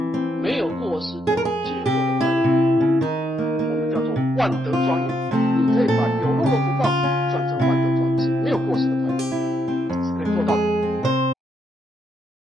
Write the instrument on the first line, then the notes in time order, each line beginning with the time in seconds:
steel-string acoustic guitar
Already playing: E3
0.14 C4
0.50 E4
0.70 F2
1.27 G#4
1.37 A#4
1.45 G#4
1.64 C4
1.86 C3 G4
2.21 E4
2.44 C3
2.81 C#3
3.01 D#3 D#4
3.38 A#3
3.59 A#3
3.95 A#3
4.16 C3
4.52 C4
4.73 F4
5.09 F4
5.31 C3 F3 A3 C4 A4
5.68 A3
5.88 A#2 A4
6.23 C3
6.43 C#3 G4
6.84 F4
7.03 C#4
7.60 C3 E4
8.18 C4
8.54 C4
8.74 C4
9.09 F4
9.19 G4
9.32 E4
9.68 C4
9.89 F2
10.25 G#3
10.48 G#4
10.82 C4
11.03 C3 C5